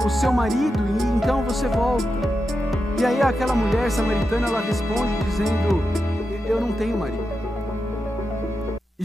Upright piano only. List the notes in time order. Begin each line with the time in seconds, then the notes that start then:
Already playing: G#3 E4 G#4
0.00 C#4
0.24 G#3
0.49 E4
0.75 G#3
0.99 G#4
1.24 G#3
1.49 C#4
1.74 G#3
1.99 E4
2.23 G#3
2.48 D4
2.73 G#3
2.98 E4
3.23 G#3
3.47 G#4
3.72 G#3
3.97 D4
4.22 G#3
4.47 E4
4.71 G#3
4.96 G#4
5.20 G#3
5.45 D4
5.70 G#3
5.95 E4
6.20 G#3
6.45 C#4
6.69 G#3
6.94 E4
7.19 G#3
7.44 G#4
7.68 G#3
7.93 C#4
8.18 G#3
8.43 E4
8.68 G#3